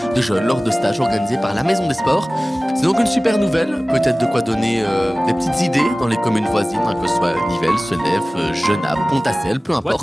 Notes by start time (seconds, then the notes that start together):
0.02 A#2 D5
0.35 F3 D4 A#4 D#5
0.69 F3 D4 A#4 F5
1.01 G2 F5
1.33 G3 D4 A#4 G5
1.65 G3 D4 A#4 F5
1.98 D#2 A#5
2.30 G3 C4 C5 A5
2.61 G3 C4 C5 G5
2.93 G3 C4 C5 F5
3.25 G3 C4 C5 D#5
3.58 G3 C4 C5
3.88 E2 E5
4.19 G3 C#4 A#4 F5
4.51 G3 C#4 A#4 G5
4.84 F2 G5
5.16 F3 C4 C5 A5
5.47 F3 C4 C5 G5
5.79 A#2 C6
6.11 F3 D4 A#4 A#5
6.43 F3 D4 A#4 G5
6.74 F3 D4 A#4 A5
7.05 F3 D4 A#4 A#5
7.37 F3 D4 A#4 C6
7.68 A#2 C#6
7.99 F3 C#4 A#4 A#5
8.33 F3 C#4 A#4
8.63 D#2 C6
8.96 F#3 A#3 A#4 A#5
9.26 F#3 A#3 A#4 G#5